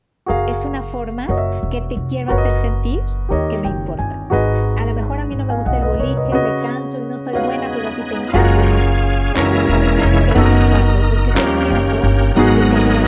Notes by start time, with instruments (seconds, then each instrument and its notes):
0.26 upright bass F#1, grand piano F#4 G#4 A#4 F5
1.28 upright bass F#1, grand piano F#4 A#4 C#5 D#5
1.38 grand piano E5
1.63 upright bass E1
1.96 upright bass F1
2.28 upright bass F#1, grand piano F#4 A#4 B4 C#5
2.38 grand piano D#5
3.29 upright bass D#2, grand piano D#3 G4 A#4 C#5 D#5
3.65 upright bass F#1, grand piano G5
3.99 upright bass G1, grand piano G#5
4.30 upright bass G#1, grand piano G#2 F#4 G#4 B4 D#5
5.32 upright bass G#1
5.50 grand piano F5 G#5
5.66 upright bass B1, grand piano D#5 F#5
5.82 grand piano B4 D#5
5.99 upright bass C2, grand piano A#4 C#5
6.17 grand piano B4 D#5
6.32 grand piano C#3 F#4 B4 C#5 D#5
7.33 tonewheel organ B3 D#4 G#4, grand piano F#4 B4 C#5 F5
8.28 tonewheel organ F4
8.33 upright bass F#1, tonewheel organ F#3 G#3 A#3 C#4 F#4, grand piano F4 F#4 G#4 A#4
8.61 tonewheel organ G4
8.70 tonewheel organ C#4 G#4 F5
9.35 upright bass F#1, tonewheel organ E3 G#3 A#3 C#4 E4 A#4, grand piano C#4 E4 F#4 A#4, clap
9.69 upright bass E1
10.01 upright bass F1, tonewheel organ C#5
10.28 tonewheel organ B4
10.35 upright bass F#1, tonewheel organ D#3 B3 C#4 D#4 A#4, grand piano B3 D#4 F#4 A4
10.44 grand piano A#4
11.28 tonewheel organ F#4
11.34 upright bass D#2, grand piano D#3 C#4 D#4 F4 A#4, tonewheel organ F3 G3 A#3 C#4 G4, clap
11.44 grand piano G4
11.71 upright bass F#1
12.03 upright bass G1
12.35 upright bass G#1, grand piano G#2 B3 D#4 F#4, tonewheel organ F#3 B3 D#4 F#4 A#4
12.39 grand piano G#4
12.69 tonewheel organ B3 D#4 G#4